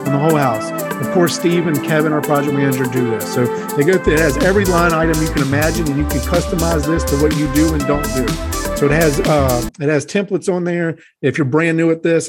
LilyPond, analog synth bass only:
\new Staff \with { instrumentName = "Analog synth bass" } { \clef bass \time 4/4 \key a \minor \tempo 4 = 124 r1 | r1 | r16 a,,16 a,,16 a,,8 a,16 a,,16 a,,16 r16 a,,16 a,,16 a,,16 r16 a,16 a,,16 a,,16 | r16 d,16 d,16 d,8 d,,16 d,16 d,16 r16 d,16 d,16 d,16 r16 d,,16 d,16 d,16 |
r16 e,,16 e,,16 e,,8 e,16 e,,16 e,,16 r16 e,,16 e,,16 e,,16 r16 e,16 e,,16 e,,16 | }